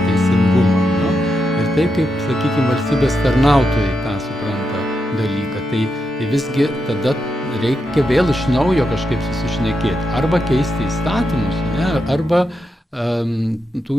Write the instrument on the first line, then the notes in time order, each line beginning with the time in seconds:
pipe organ
Already playing: F#2 A3 C#4 C#5
0.75 E2 C#5
1.77 G#2
2.30 E5
2.84 A1 A2 A3 D4 D5
3.95 B2
4.53 A4
5.12 D3
6.41 B2
7.11 F#4
7.83 A1 E2 E3 A3 C#4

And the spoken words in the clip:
teisingumą. Jo? Ir tai, kaip, sakykime, valstybės tarnautojai tą supranta dalyką. Tai, tai visgi tada reikia vėl iš naujo kažkaip susišnekėti. Arba keisti įstatymus, ne? arba tų